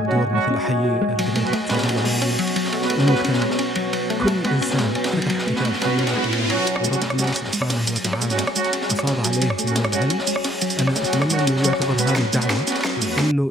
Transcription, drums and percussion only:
1.19 ride medium
1.35 ride medium
1.53 ride medium
1.69 snare medium
1.69 ride medium
1.74 snare medium
1.74 ride medium
1.78 snare medium
1.78 ride medium
1.83 snare medium
1.83 ride medium
1.89 ride medium
1.96 snare medium
2.05 open hi-hat medium
2.22 ride medium
2.39 ride medium
2.47 ride soft
2.56 ride medium
2.65 snare soft
2.72 ride medium
2.82 snare medium
2.90 ride medium
2.98 snare soft
3.08 ride medium
3.15 snare soft
3.24 ride medium
3.33 snare medium
3.42 ride medium
3.50 snare medium
3.59 ride medium
3.75 ride medium
3.93 ride medium
4.10 ride medium
4.28 ride medium
4.44 ride medium
4.62 ride medium
4.70 snare medium
4.78 snare loud
4.78 ride medium
4.95 ride medium
5.04 snare medium
5.04 ride medium
5.22 ride medium
5.30 ride medium
5.38 snare soft
5.48 ride medium
5.56 snare medium
5.65 ride medium
5.73 snare soft
5.82 snare loud
5.82 ride medium
5.99 ride medium
6.07 snare loud
6.07 ride medium
6.24 ride medium
6.33 ride medium
6.50 ride medium
6.67 closed hi-hat medium
6.67 ride medium
6.76 cross-stick medium
6.84 closed hi-hat medium
6.84 ride medium
6.84 shaker medium
6.93 closed hi-hat soft
6.93 shaker soft
7.02 snare loud
7.02 closed hi-hat loud
7.02 ride medium
7.10 cross-stick soft
7.10 closed hi-hat soft
7.18 snare medium
7.18 closed hi-hat medium
7.18 ride medium
7.18 shaker medium
7.23 snare medium
7.23 ride medium
7.27 snare medium
7.27 closed hi-hat soft
7.27 ride medium
7.32 snare medium
7.32 ride medium
7.36 closed hi-hat loud
7.36 ride medium
7.44 snare medium
7.53 closed hi-hat medium
7.53 open hi-hat medium
7.53 shaker medium
7.62 cross-stick soft
7.70 snare loud
7.70 closed hi-hat medium
7.70 ride medium
7.87 closed hi-hat medium
7.87 ride medium
7.87 shaker medium
7.96 closed hi-hat soft
7.96 ride soft
7.96 shaker soft
8.04 closed hi-hat loud
8.04 ride medium
8.13 cross-stick medium
8.13 snare soft
8.22 closed hi-hat medium
8.22 ride medium
8.22 shaker medium
8.30 snare medium
8.30 closed hi-hat soft
8.30 shaker soft
8.38 snare loud
8.38 closed hi-hat medium
8.38 ride medium
8.47 cross-stick soft
8.47 snare soft
8.47 closed hi-hat soft
8.56 closed hi-hat medium
8.56 ride medium
8.56 shaker medium
8.64 snare soft
8.64 closed hi-hat soft
8.73 closed hi-hat medium
8.73 ride medium
8.81 snare medium
8.90 closed hi-hat medium
8.90 ride medium
8.90 shaker medium
8.98 cross-stick soft
8.98 snare medium
9.07 snare loud
9.07 closed hi-hat medium
9.07 ride medium
9.24 closed hi-hat medium
9.24 ride medium
9.24 shaker medium
9.33 closed hi-hat soft
9.33 shaker soft
9.42 closed hi-hat medium
9.42 ride medium
9.50 cross-stick medium
9.59 closed hi-hat medium
9.59 ride medium
9.59 shaker medium
9.67 closed hi-hat soft
9.67 shaker soft
9.76 snare loud
9.76 closed hi-hat medium
9.76 ride medium
9.84 cross-stick soft
9.84 closed hi-hat soft
9.92 closed hi-hat medium
9.92 ride medium
9.92 shaker medium
10.02 closed hi-hat soft
10.10 closed hi-hat medium
10.10 ride medium
10.19 snare medium
10.27 closed hi-hat medium
10.27 open hi-hat medium
10.27 shaker medium
10.36 cross-stick soft
10.44 snare loud
10.44 closed hi-hat medium
10.44 ride medium
10.61 closed hi-hat medium
10.61 ride medium
10.61 shaker medium
10.70 closed hi-hat soft
10.70 ride soft
10.70 shaker soft
10.79 closed hi-hat medium
10.79 ride medium
10.87 cross-stick medium
10.87 snare soft
10.95 snare loud
10.95 closed hi-hat medium
10.95 ride medium
10.95 shaker medium
11.04 snare soft
11.04 closed hi-hat soft
11.04 shaker soft
11.13 snare loud
11.13 closed hi-hat medium
11.13 ride medium
11.22 cross-stick soft
11.22 snare soft
11.22 closed hi-hat soft
11.30 closed hi-hat medium
11.30 ride medium
11.30 shaker medium
11.39 snare soft
11.39 closed hi-hat soft
11.47 closed hi-hat medium
11.47 ride medium
11.56 snare medium
11.64 closed hi-hat medium
11.64 ride medium
11.64 shaker medium
11.73 cross-stick soft
11.73 snare medium
11.82 snare loud
11.82 closed hi-hat medium
11.82 ride medium
11.99 closed hi-hat medium
11.99 ride medium
11.99 shaker medium
12.07 closed hi-hat soft
12.07 shaker soft
12.16 snare soft
12.16 closed hi-hat medium
12.16 ride medium
12.33 closed hi-hat medium
12.33 ride medium
12.33 shaker medium
12.42 closed hi-hat soft
12.42 shaker soft
12.50 snare medium
12.50 snare loud
12.50 closed hi-hat medium
12.50 ride medium
12.59 closed hi-hat soft
12.67 snare medium
12.67 closed hi-hat medium
12.67 ride medium
12.67 shaker medium
12.72 snare medium
12.72 ride medium
12.75 snare medium
12.75 closed hi-hat soft
12.75 ride medium
12.80 snare medium
12.80 ride medium
12.84 snare medium
12.84 closed hi-hat medium
12.84 ride medium
12.93 snare medium
13.01 closed hi-hat medium
13.01 open hi-hat medium
13.01 shaker medium
13.18 snare loud
13.18 snare medium
13.18 closed hi-hat medium
13.18 ride medium

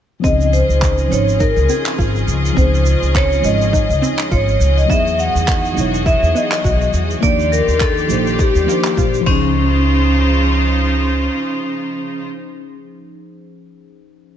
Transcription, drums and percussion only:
0.24 kick medium
0.24 shaker medium
0.41 shaker soft
0.53 shaker medium
0.70 shaker soft
0.82 kick loud
0.82 clap medium
0.82 shaker medium
0.98 shaker soft
1.13 shaker medium
1.29 shaker soft
1.40 kick medium
1.40 shaker medium
1.57 shaker soft
1.69 shaker medium
1.86 clap medium
1.86 shaker soft
1.99 kick loud
1.99 shaker medium
2.16 shaker soft
2.28 shaker medium
2.45 shaker soft
2.57 kick medium
2.57 shaker medium
2.75 shaker soft
2.86 shaker medium
3.03 shaker soft
3.15 kick loud
3.15 clap medium
3.15 shaker medium
3.32 shaker soft
3.44 shaker medium
3.61 shaker medium
3.73 kick loud
3.73 shaker medium
3.91 shaker soft
4.03 shaker medium
4.19 clap medium
4.19 shaker medium
4.31 kick loud
4.31 shaker medium
4.48 shaker soft
4.61 shaker medium
4.78 shaker soft
4.90 kick medium
4.90 shaker medium
5.07 shaker soft
5.19 shaker medium
5.36 shaker medium
5.48 kick loud
5.48 clap medium
5.48 shaker medium
5.65 shaker soft
5.78 shaker medium
5.94 shaker soft
6.06 kick medium
6.06 shaker medium
6.24 shaker soft
6.36 shaker medium
6.52 clap medium
6.52 shaker medium
6.64 kick loud
6.64 shaker medium
6.81 shaker soft
6.94 shaker medium
7.10 shaker medium
7.22 kick loud
7.22 shaker medium
7.40 shaker soft
7.53 shaker medium
7.68 shaker soft
7.80 kick loud
7.80 clap medium
7.80 shaker medium
7.98 shaker soft
8.10 shaker medium
8.27 shaker medium
8.39 kick medium
8.39 shaker medium
8.56 shaker soft
8.69 shaker medium
8.84 clap medium
8.84 shaker medium
8.97 kick loud
8.97 shaker medium
9.14 shaker soft
9.26 kick loud
9.26 crash medium

